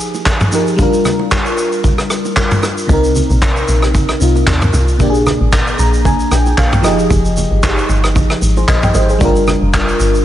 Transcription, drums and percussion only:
0.00 shaker
0.14 low bongo, shaker
0.26 kick, clap, high bongo, shaker
0.41 mid tom, shaker
0.52 high bongo, low bongo, shaker
0.67 shaker
0.79 kick, low conga, shaker
0.93 shaker
1.05 cross-stick, low bongo, low conga, shaker
1.19 low bongo
1.31 kick, clap, high bongo, shaker
1.46 shaker
1.58 shaker
1.72 shaker
1.84 kick, low conga, shaker
1.98 cross-stick, shaker
2.10 cross-stick, shaker
2.25 low bongo, shaker
2.37 kick, clap, high bongo, shaker
2.51 mid tom, shaker
2.63 cross-stick, high bongo, low bongo, shaker
2.78 shaker
2.89 kick, low conga, shaker
3.04 shaker
3.16 low conga, shaker
3.30 shaker
3.42 kick, clap, high bongo, shaker
3.56 shaker
3.68 shaker
3.82 cross-stick, shaker
3.94 kick, low conga, shaker
4.09 cross-stick, shaker
4.21 shaker
4.36 low bongo, shaker
4.47 kick, clap, high bongo, shaker
4.62 mid tom, shaker
4.73 high bongo, low bongo, shaker
4.88 shaker
5.00 kick, low conga, shaker
5.14 shaker
5.26 cross-stick, low conga, shaker
5.52 kick, clap, high bongo, shaker
5.67 shaker
5.79 shaker
5.94 shaker
6.05 kick, low conga, shaker
6.20 shaker
6.32 cross-stick, shaker
6.46 low bongo, shaker
6.58 kick, clap, high bongo, shaker
6.72 mid tom, shaker
6.84 cross-stick, high bongo, low bongo, shaker
6.99 shaker
7.10 kick, low conga, shaker
7.25 shaker
7.37 low conga, shaker
7.63 kick, clap, high bongo, shaker
7.78 shaker
7.89 shaker
8.04 cross-stick, shaker
8.15 kick, low conga, shaker
8.30 cross-stick, shaker
8.42 shaker
8.57 low bongo, shaker
8.68 kick, clap, high bongo, shaker
8.83 mid tom, shaker
8.95 high bongo, low bongo, shaker
9.09 shaker
9.21 kick, low conga, shaker
9.36 shaker
9.47 cross-stick, low conga, shaker
9.74 kick, clap, high bongo, shaker
9.88 shaker
10.00 shaker
10.15 shaker

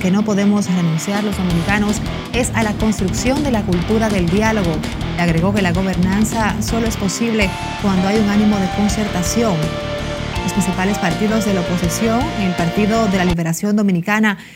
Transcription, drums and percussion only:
1.15 snare
1.33 floor tom
1.50 kick, crash
1.69 kick, ride
1.78 kick
1.88 snare, ride
1.97 kick
2.06 kick, ride
2.25 ride
2.34 kick
2.43 kick, ride
2.61 snare, ride
2.80 kick, snare, ride
2.98 kick, ride
3.08 kick
3.17 kick, ride
3.27 kick
3.36 snare, ride
3.45 kick
3.54 kick, ride
3.72 kick, ride
3.82 kick
3.90 ride
4.09 snare, ride
4.18 kick
4.27 kick, snare, ride
4.37 kick
4.45 kick, ride
4.64 kick, ride
4.74 kick
4.83 snare, ride
4.92 kick
5.01 kick, ride
5.19 ride
5.28 kick
5.37 kick, ride
5.56 snare, ride
5.75 kick, snare, ride
5.93 kick, ride
6.03 kick
6.12 kick, ride
6.22 kick
6.31 snare, ride
6.40 kick
6.49 kick, ride
6.68 kick, ride
6.86 kick, ride
7.42 kick, crash
7.61 crash
7.79 crash
7.97 crash
8.15 snare, crash
8.34 crash
8.53 crash
8.72 crash
8.89 kick, crash
9.09 crash
9.26 kick, crash
9.44 crash
9.62 snare, crash
9.80 crash
9.98 crash
10.17 crash
10.35 kick, crash
10.55 crash
10.73 crash
10.91 crash
11.10 snare, crash
11.28 crash
11.46 crash
11.66 crash
11.84 kick, crash
12.04 crash
12.21 kick, crash
12.40 crash
12.58 snare, crash
12.76 crash
12.94 crash
13.11 crash
13.29 kick, crash

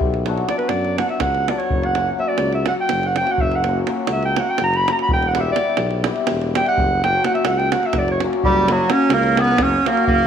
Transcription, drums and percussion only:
0.00 davul low
0.14 davul high
0.26 davul high
0.38 davul high
0.49 davul high
0.59 davul high
0.69 davul high
0.85 davul high
0.98 davul high
1.09 davul high
1.20 davul high, davul low
1.35 davul high
1.48 davul high
1.60 davul high
1.70 davul low
1.83 davul high
1.95 davul high
2.38 davul high
2.53 davul high
2.66 davul high
2.89 davul high
3.03 davul high
3.16 davul high
3.27 davul high
3.38 davul low
3.52 davul high
3.64 davul high
3.87 davul high
4.07 davul high
4.23 davul high
4.36 davul high
4.58 davul high
4.74 davul high
4.88 davul high
4.99 davul high
5.09 davul low
5.22 davul high
5.35 davul high
5.56 davul high
5.77 davul high
5.91 davul high
6.04 davul high
6.16 davul high
6.27 davul high
6.41 davul high
6.55 davul high
6.66 davul high
6.77 davul low
7.04 davul high
7.24 davul high
7.35 davul high
7.45 davul high
7.60 davul high
7.72 davul high
7.83 davul high
7.93 davul high, davul low
8.08 davul high
8.20 davul high
8.33 davul high
8.43 davul low
8.68 davul high
8.90 davul high
9.10 davul high
9.23 davul high
9.37 davul high
9.58 davul high, davul low
9.86 davul high
9.97 davul high
10.07 davul low

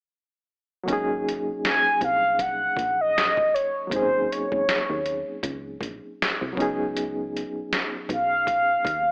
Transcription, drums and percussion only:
0.88 kick, closed hi-hat
1.29 closed hi-hat
1.65 snare, closed hi-hat
2.01 kick, closed hi-hat
2.39 kick, closed hi-hat
2.77 kick, closed hi-hat
3.18 snare, closed hi-hat
3.37 kick
3.56 closed hi-hat
3.91 kick, closed hi-hat
4.32 closed hi-hat
4.52 kick
4.69 snare, closed hi-hat
5.06 closed hi-hat
5.43 kick, closed hi-hat
5.81 kick, closed hi-hat
6.22 snare, closed hi-hat
6.57 kick, closed hi-hat
6.97 closed hi-hat
7.37 closed hi-hat
7.73 snare, closed hi-hat
8.09 kick, closed hi-hat
8.47 kick, closed hi-hat
8.85 kick, closed hi-hat

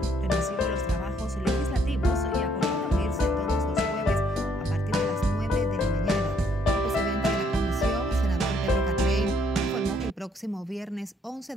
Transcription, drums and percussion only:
0.03 closed hi-hat
0.31 snare, clap, closed hi-hat
0.61 closed hi-hat
0.75 snare
0.89 kick, closed hi-hat
1.18 closed hi-hat
1.47 snare, clap, closed hi-hat
1.75 kick, closed hi-hat
2.05 kick, closed hi-hat
2.34 closed hi-hat
2.62 snare, clap, closed hi-hat
2.91 kick, closed hi-hat
3.20 kick, closed hi-hat
3.49 closed hi-hat
3.78 snare, clap, closed hi-hat
4.07 kick, closed hi-hat
4.36 closed hi-hat
4.65 closed hi-hat
4.93 snare, clap, closed hi-hat
5.23 kick, closed hi-hat
5.51 kick, closed hi-hat
5.81 closed hi-hat
6.09 snare, clap, closed hi-hat
6.38 kick, closed hi-hat
6.67 kick, closed hi-hat
6.96 closed hi-hat
7.25 snare, clap, closed hi-hat
7.54 kick, closed hi-hat
7.83 kick, closed hi-hat
8.12 closed hi-hat
8.40 snare, clap, closed hi-hat
8.69 kick, closed hi-hat
8.98 closed hi-hat
9.28 closed hi-hat
9.56 snare, clap, closed hi-hat
9.85 closed hi-hat
9.99 snare

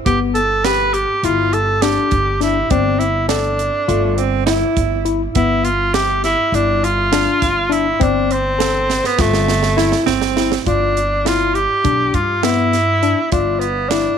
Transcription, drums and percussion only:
0.06 kick, closed hi-hat
0.35 closed hi-hat
0.65 snare, closed hi-hat
0.94 closed hi-hat
1.24 closed hi-hat
1.53 closed hi-hat
1.82 snare, closed hi-hat
2.11 kick, closed hi-hat
2.41 snare, closed hi-hat
2.70 kick, closed hi-hat
3.01 closed hi-hat
3.29 snare, closed hi-hat
3.59 closed hi-hat
3.89 closed hi-hat
4.18 closed hi-hat
4.47 snare, closed hi-hat
4.77 kick, closed hi-hat
5.06 closed hi-hat
5.35 kick, closed hi-hat
5.65 closed hi-hat
5.94 snare, closed hi-hat
6.24 snare, closed hi-hat
6.54 closed hi-hat
6.84 closed hi-hat
7.13 snare, closed hi-hat
7.42 kick, snare, closed hi-hat
7.72 closed hi-hat
8.01 kick, closed hi-hat
8.31 closed hi-hat
8.60 snare, closed hi-hat
8.90 snare
9.04 snare
9.18 kick, snare
9.34 snare
9.48 snare
9.63 snare
9.78 snare
9.92 snare
10.07 snare
10.22 snare
10.37 snare
10.52 snare
10.66 kick, closed hi-hat
10.97 closed hi-hat
11.26 snare, closed hi-hat
11.55 closed hi-hat
11.85 kick, closed hi-hat
12.14 kick, closed hi-hat
12.43 snare, closed hi-hat
12.73 snare, closed hi-hat
13.03 closed hi-hat
13.32 kick, closed hi-hat
13.61 closed hi-hat
13.91 snare, closed hi-hat

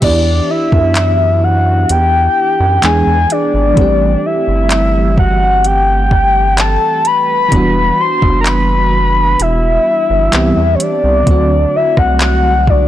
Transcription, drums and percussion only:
0.02 kick, closed hi-hat, crash
0.72 kick
0.95 clap, closed hi-hat
1.89 closed hi-hat
2.83 clap, closed hi-hat
3.30 closed hi-hat
3.77 kick, closed hi-hat
4.70 clap, closed hi-hat
5.18 kick
5.64 closed hi-hat
6.11 kick
6.58 clap, closed hi-hat
7.05 closed hi-hat
7.52 kick, closed hi-hat
8.22 kick
8.46 clap, closed hi-hat
9.40 closed hi-hat
10.33 clap, closed hi-hat
10.80 closed hi-hat
11.27 kick, closed hi-hat
11.97 kick, cross-stick
12.21 clap, closed hi-hat
12.67 kick

